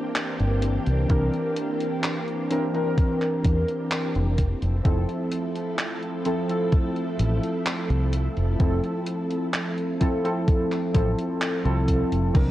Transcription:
Already playing: E3 A#3 C4 D4 G4 A#4
0.16 clap, closed hi-hat
0.40 G1, closed hi-hat
0.62 closed hi-hat
0.87 C2, closed hi-hat
1.08 C2 E3 C4 D4 A#4, kick, closed hi-hat
1.34 closed hi-hat
1.57 closed hi-hat
1.81 closed hi-hat
2.04 clap, closed hi-hat
2.28 closed hi-hat
2.50 E3 C4 D4 A#4, closed hi-hat
2.73 E3 C4 D4 A#4, closed hi-hat
2.98 kick, closed hi-hat
3.22 clap, closed hi-hat
3.44 E2, kick, closed hi-hat
3.68 closed hi-hat
3.91 clap, closed hi-hat
4.15 F1, closed hi-hat
4.38 F3 A3 E4 A4, kick, closed hi-hat
4.62 F1, closed hi-hat
4.84 F1 F3 C4 E4 A4, kick, closed hi-hat
5.09 closed hi-hat
5.32 closed hi-hat
5.55 closed hi-hat
5.78 clap, closed hi-hat
6.02 closed hi-hat
6.25 F3 C4 E4 A4, closed hi-hat
6.48 F3 C4 E4 A4, closed hi-hat
6.72 kick, closed hi-hat
6.96 closed hi-hat
7.19 A1, closed hi-hat
7.44 closed hi-hat
7.66 clap, closed hi-hat
7.90 C2, closed hi-hat
8.13 closed hi-hat
8.37 F1, closed hi-hat
8.58 F1 F3 C4 E4 A4, kick, closed hi-hat
8.84 closed hi-hat
9.06 closed hi-hat
9.30 closed hi-hat
9.53 clap, closed hi-hat
9.77 closed hi-hat
10.00 F3 C4 E4 A4, kick, closed hi-hat
10.24 F3 C4 E4 A4, closed hi-hat
10.48 kick, closed hi-hat
10.72 clap, closed hi-hat
10.94 A1 F3 C4 E4 A4, kick, closed hi-hat
11.18 closed hi-hat
11.41 clap, closed hi-hat
11.64 C2 F3 C4 E4 A4, closed hi-hat
11.88 kick, closed hi-hat
12.12 F1, closed hi-hat
12.33 C2 E3 C4 D4 A#4, kick, closed hi-hat, crash, high conga

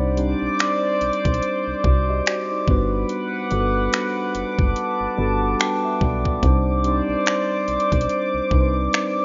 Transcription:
Already playing: C2 G3 C4 D4 D#4 C5 D5 D6
0.17 G3 C4 D4 D#4 C5, closed hi-hat
0.42 B1
0.59 finger snap, closed hi-hat
1.01 B1, closed hi-hat
1.13 closed hi-hat
1.25 B1, kick, closed hi-hat
1.34 closed hi-hat
1.43 closed hi-hat
1.68 C2
1.84 C2 F#4 D5, kick
2.09 G4 D#5
2.26 F#4 D5, finger snap, closed hi-hat
2.51 D#4 C5
2.67 G1 G3 B3 D4 F#4 B4 F#5, kick
3.09 closed hi-hat
3.50 G1 G3 B3 D4 F#4 A4, closed hi-hat
3.60 B4
3.93 finger snap, closed hi-hat
4.34 F#1 A5, closed hi-hat
4.59 F#1, kick
4.76 closed hi-hat
5.01 G1
5.17 G1 G3 B3 D4 F#4 A4 B5
5.43 A5
5.60 G5, finger snap, closed hi-hat
5.85 E5
6.01 B1 D5, kick
6.25 kick
6.42 C2 G3 C4 D4 D#4 C5 D5, kick, closed hi-hat
6.84 G3 C4 D4 D#4 C5, closed hi-hat
7.09 B1
7.26 finger snap, closed hi-hat
7.68 B1, closed hi-hat
7.80 closed hi-hat
7.92 B1, kick, closed hi-hat
8.01 closed hi-hat
8.09 closed hi-hat
8.34 C2
8.50 C2 G3 C4 D4 D#4 B4, kick
8.61 C5
8.93 finger snap, closed hi-hat

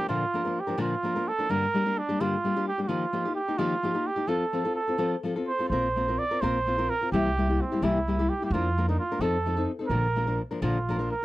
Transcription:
0.08 A#2 D3 F3 A#3 D4 F4 A#4
0.34 F3 A#3 D4 A#4
0.45 F3 A#3 D4 A#4
0.60 G4
0.67 F3 A#3 D4 A#4
0.77 A#2 D3 F3 A#3 D4 F4 A#4
1.03 F3 A#3 D4 A#4
1.16 F3 A#3 D4 A#4
1.28 A4
1.39 F3 A#3 D4 A#4
1.49 G2 D3 G3 A#3 D4 G4 A#4
1.74 G3 A#3 D4 G4
1.85 G3 A#3 D4 G4
1.98 D4
2.09 G3 A#3 D4 G4
2.20 G2 D3 G3 A#3 D4 F4 G4
2.44 G3 A#3 D4 G4
2.56 G3 A#3 D4 G4
2.68 G4
2.78 G3 A#3 D4 G4
2.82 G4
2.88 D#3 F3 A#3 D#4 F4 G4
3.13 F3 A#3 D#4 G4
3.25 A#3 D#4 G4
3.35 G4
3.48 A#3 D#4 G4
3.58 D#3 F3 A#3 D#4 F4 G4
3.83 F3 A#3 D#4 G4
3.94 A#3 D#4 G4
4.07 G4
4.16 A#3 D#4 G4
4.27 F3 C4 F4 A4
4.53 F3 C4 F4 A4
4.65 C4 F4 A4
4.76 A4
4.88 C4 F4 A4
4.98 F3 C4 F4 A4
5.23 F3 C4 F4 A4
5.36 C4 F4 A4
5.48 C5
5.59 C4 F4 A4
5.69 A#1 A#3 C4 F4 A#4 C5
5.96 A#3 C4 F4 A#4
6.08 C4 F4 A#4
6.18 D5
6.31 C4 F4 A#4
6.41 A#1 A#3 C4 F4 A#4 C5
6.67 A#3 C4 F4 A#4
6.78 C4 F4 A#4
6.90 A#4
7.01 C4 F4 A#4
7.12 C2 C3 E3 G3 A#3 E4 G4
7.37 G3 A#3 E4 G4
7.50 G3 A#3 E4 G4
7.61 C4
7.72 G3 A#3 E4 G4
7.82 C2 C3 E3 G3 A#3 E4 G4
8.08 G3 A#3 E4 G4
8.19 G3 A#3 E4 G4
8.29 G4
8.42 G3 A#3 E4 G4
8.51 F2 F3 A#3 D4 F4
8.55 A#4
8.78 F3 A#3 D4 A#4
8.89 A#3 D4 D#4 A#4
8.99 F4
9.12 A#3 D4 A#4
9.19 F2 F3 C4 D#4 A4
9.46 F3 C4 D#4 A4
9.57 C4 D#4 A4
9.79 C4 D#4 A4
9.88 A#1 A#2 D3 F3 A#3 D4 A#4
10.16 F3 A#3 D4 A#4
10.27 F3 A#3 D4 A#4
10.51 F3 A#3 D4 A#4
10.62 A#1 A#2 D3 F3 A#3 D4 F4 A#4
10.89 F3 A#3 D4 A#4
10.99 F3 A#3 D4 A#4
11.11 A#4

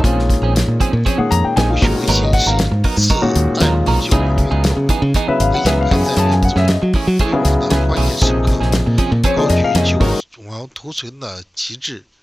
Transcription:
0.04 A#1 A#2 D#3 F3 G#3 C4 C#4 F4 G#4, kick, closed hi-hat
0.19 snare
0.29 muted clean electric guitar stroke, kick, snare, closed hi-hat
0.42 A#1 C4 C#4 G#4
0.55 muted clean electric guitar stroke, snare, closed hi-hat
0.68 A#2, muted clean electric guitar stroke
0.80 F3 C4 C#4 G#4, kick, closed hi-hat
0.93 A#2
1.05 F3 C4 C#4 G#4 C#5, kick, closed hi-hat
1.18 A#2 D#3 G#3 C#4 G#4 F#5, muted fingered electric bass stroke, muted clean electric guitar stroke
1.31 F2 A#5, muted clean electric guitar stroke, closed hi-hat
1.44 G5, muted fingered electric bass stroke
1.56 A#1 A#2 D#3 F3 G#3 C4 C#4 D#4 G#4 G#5, snare, closed hi-hat
1.70 F5, muted clean electric guitar stroke
1.81 G#1 A#2 D#3 F#3 G#3 B3 C#4 D#4 F#4 A#4 C#5, kick, open hi-hat
1.96 A#4, muted clean electric guitar stroke
2.08 G#1 F#3 B3 D#4 A#4 B4, closed hi-hat
2.23 D#5
2.33 F#5, muted clean electric guitar stroke, kick, closed hi-hat
2.46 G#1 B3 D#4 A#4 F5
2.59 muted clean electric guitar stroke, snare, closed hi-hat
2.71 G#2, muted clean electric guitar stroke
2.84 F#3 B3 D#4 A#4, kick, open hi-hat
2.97 G#2, muted clean electric guitar stroke
3.10 F#3 B3 D#4 A#4, kick, closed hi-hat
3.22 A#2 D#3 G#3 C#4 F#4, muted fingered electric bass stroke, muted clean electric guitar stroke
3.35 D#2, muted clean electric guitar stroke, closed hi-hat
3.49 muted fingered electric bass stroke
3.60 D#2 A#2 D#3 F#3 G#3 B3 C#4 D#4 F4 A#4, snare, closed hi-hat
3.75 muted clean electric guitar stroke
3.86 B1 F#3 B3 D#4 A#4, open hi-hat
4.11 C#2 C#3 E3 F#3 B3 D#4 E4 G#4, kick, closed hi-hat
4.38 muted clean electric guitar stroke, kick, closed hi-hat
4.51 C#2 B3 D#4 G#4
4.64 muted clean electric guitar stroke, snare, closed hi-hat
4.77 C#3, muted clean electric guitar stroke
4.89 E3 B3 D#4 G#4, kick, closed hi-hat
5.02 C#3, muted clean electric guitar stroke
5.14 E3 B3 D#4 G#4, kick, closed hi-hat
5.28 C#3 F#3 B3 E4 B4 E5, muted fingered electric bass stroke, muted clean electric guitar stroke
5.40 G#1 F5, muted clean electric guitar stroke, closed hi-hat
5.54 F#5, muted fingered electric bass stroke
5.65 C#2 C#3 E3 F#3 B3 D#4 E4 G#4 B4 E5, snare, closed hi-hat
5.79 F5, muted clean electric guitar stroke
5.91 F#2 C#3 E3 F#3 A3 B3 C#4 E4 G#4 F#5, kick, open hi-hat
6.05 G#5, muted clean electric guitar stroke
6.17 F#2 E3 A3 C#4 G#4 A5, closed hi-hat
6.31 G#5, snare
6.43 F#5, muted clean electric guitar stroke, kick, closed hi-hat
6.56 F#2 A3 C#4 G#4 E5, snare
6.68 D#5, muted clean electric guitar stroke, snare, closed hi-hat
6.82 F#3, muted clean electric guitar stroke
6.93 E3 A3 C#4 G#4, kick, open hi-hat
7.07 F#3, muted clean electric guitar stroke
7.19 E3 A3 C#4 G#4, kick, closed hi-hat
7.32 C#3 F#3 B3 E4 G#4, muted clean electric guitar stroke, muted fingered electric bass stroke
7.45 C#2, muted clean electric guitar stroke, snare, closed hi-hat
7.59 muted fingered electric bass stroke
7.70 C#2 C#3 E3 F#3 A3 B3 C#4 E4 G#4 B4, snare, closed hi-hat
7.84 muted clean electric guitar stroke
7.96 B1 E3 A3 C#4 G#4, open hi-hat
8.09 muted clean electric guitar stroke
8.21 A#1 C3 F3 A#3 C4 C#4 D#4 G#4, kick, closed hi-hat
8.47 muted clean electric guitar stroke, kick, snare, closed hi-hat
8.60 A#1 C4 C#4 G#4, snare
8.72 muted clean electric guitar stroke, snare, closed hi-hat
8.86 A#2, muted clean electric guitar stroke
8.98 F3 C4 C#4 G#4, kick, closed hi-hat
9.12 A#2, muted clean electric guitar stroke
9.24 F3 C4 C#4 G#4 C#5, kick, closed hi-hat
9.37 C3 F3 A#3 D#4 G#4 D5, muted fingered electric bass stroke, muted clean electric guitar stroke
9.49 F2 D#5, muted clean electric guitar stroke, snare, closed hi-hat
9.63 F5, muted fingered electric bass stroke
9.75 F2 C3 F3 A#3 C4 C#4 D#4 G#4 D#5, snare, closed hi-hat
9.88 muted clean electric guitar stroke
10.00 G#1 D#3 F#3 G#3 B3 C#4 D#4 F#4 A#4, kick, snare, open hi-hat
10.14 muted clean electric guitar stroke

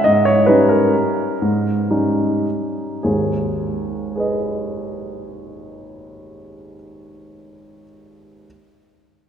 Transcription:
0.04 G#2 D#5
0.25 C#5
0.46 G3 C#4 D#4 B4
0.69 A#4
1.42 G#2
1.90 G3 C#4 D#4
3.03 G#1 D#2 G#4
4.15 G#4 B4
4.20 D#5

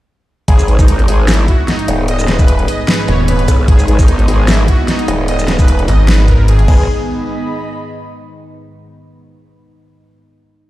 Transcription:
0.48 G#1 G#2 D#3 B3 D#4 G#4, kick, closed hi-hat
0.59 shaker
0.68 G#3 D#4 B4, closed hi-hat
0.79 G#3 D#4 B4, kick, shaker
0.88 G#4, closed hi-hat
0.99 closed hi-hat
1.08 G#1 G#4, open hi-hat
1.28 E4, snare, closed hi-hat, shaker
1.32 D#5, closed hi-hat
1.48 F#4, kick, closed hi-hat
1.68 D#4, snare, closed hi-hat
1.79 B5, closed hi-hat
1.88 D#1, closed hi-hat
2.08 D#5, closed hi-hat
2.19 shaker
2.28 G#3 D#4 B4, snare, closed hi-hat
2.39 G#3 D#4 B4, kick, shaker
2.48 closed hi-hat
2.59 closed hi-hat
2.68 D#5, open hi-hat
2.88 B4, snare, closed hi-hat
2.94 closed hi-hat
3.08 D#1 C#5, closed hi-hat
3.28 B4, closed hi-hat
3.39 closed hi-hat
3.48 B1, kick, closed hi-hat, shaker
3.68 G#1 G#4, kick, closed hi-hat
3.79 shaker
3.88 G#3 D#4 B4, closed hi-hat
3.99 G#3 D#4 B4, kick, shaker
4.08 closed hi-hat
4.19 closed hi-hat
4.28 G#1 G#4, open hi-hat
4.48 E4, snare, closed hi-hat, shaker
4.54 closed hi-hat
4.68 F#4, kick, closed hi-hat
4.88 D#4, snare, closed hi-hat
4.99 closed hi-hat
5.08 D#1, closed hi-hat
5.28 D#5, closed hi-hat
5.39 shaker
5.48 G#3 D#4 B4, snare, closed hi-hat
5.59 G#3 D#4 B4, kick, shaker
5.68 closed hi-hat
5.79 closed hi-hat
5.88 G#1 D#5, open hi-hat
6.08 B4, snare, closed hi-hat
6.14 closed hi-hat
6.28 A#4, kick, closed hi-hat
6.48 G#1 G#4, closed hi-hat
6.59 closed hi-hat
6.68 G#1 G#3 B3 D#4 G#4 B4, kick, crash
6.75 G#4
7.01 D#5
7.06 B5

